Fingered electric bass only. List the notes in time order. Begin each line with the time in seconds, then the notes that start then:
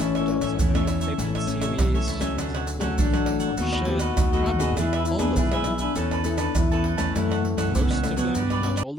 0.00 A1
0.42 A1
0.59 E2
1.19 A1
1.78 B1
2.07 C#2
2.38 D2
2.81 D2
2.98 A1
3.58 D#2
4.18 D#2
4.60 D#2
4.77 E2
5.20 E2
5.37 B1
5.97 E2
6.56 E2
6.98 E2
7.15 F#2
7.57 F#2
7.75 C#2
8.34 G2